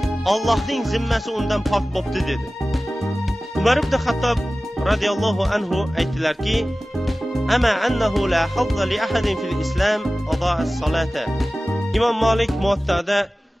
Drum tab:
HH |x-xx-xxxx-xx-xox|x-xx-xxxx-xx-xox|xxxx-xxxxxxx--ox|xxxx--xxx-xx--ox|
CP |----x-------x---|----x-------x---|----x-------x---|----x-------x---|
SD |----o----o--o---|----o----o--o---|----o----o--o---|----o----o--o---|
BD |o---o---o---oo--|o---o---o---oo--|o---o---o---oo--|o---o---o---oo--|

HH |xxxx-xxxx-xx-xox|xxxx-xxxx-xx--ox|
CP |----x-------x---|----x-------x---|
SD |----o----o--o---|----o-------o---|
BD |o---o---o---oo--|o---o---o---oo--|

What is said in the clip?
allohning zimmasi undan pok bo'pti dedi. Umar ibn xattob roziyallohu anhu aytdilarki ama annahu la hazza li ahadin fil islam adaa salata imom molik muattada